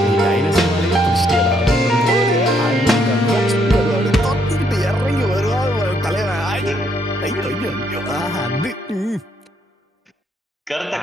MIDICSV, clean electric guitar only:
0, 0, Header, 1, 2, 480
1, 0, Start_track
1, 0, Key_signature, -2, "minor"
1, 0, Tempo, 740741
1, 1089, Tempo, 804290
1, 2049, Tempo, 890208
1, 2516, Time_signature, 12, 3, 24, 8
1, 5792, End_track
2, 0, Start_track
2, 0, Title_t, "Clean electric guitar"
2, 0, Program_c, 0, 27
2, 0, Note_on_c, 0, 67, 96
2, 344, Note_off_c, 0, 67, 0
2, 617, Note_on_c, 0, 79, 101
2, 844, Note_off_c, 0, 79, 0
2, 862, Note_on_c, 0, 77, 84
2, 971, Note_off_c, 0, 77, 0
2, 983, Note_on_c, 0, 74, 83
2, 1106, Note_off_c, 0, 74, 0
2, 1106, Note_on_c, 0, 72, 87
2, 1209, Note_off_c, 0, 72, 0
2, 1218, Note_on_c, 0, 70, 79
2, 1324, Note_off_c, 0, 70, 0
2, 1330, Note_on_c, 0, 67, 91
2, 1452, Note_off_c, 0, 67, 0
2, 1452, Note_on_c, 0, 65, 87
2, 1576, Note_off_c, 0, 65, 0
2, 1576, Note_on_c, 0, 62, 78
2, 1702, Note_off_c, 0, 62, 0
2, 1702, Note_on_c, 0, 60, 83
2, 1809, Note_off_c, 0, 60, 0
2, 1825, Note_on_c, 0, 58, 87
2, 2053, Note_off_c, 0, 58, 0
2, 2067, Note_on_c, 0, 55, 94
2, 2512, Note_off_c, 0, 55, 0
2, 5792, End_track
0, 0, End_of_file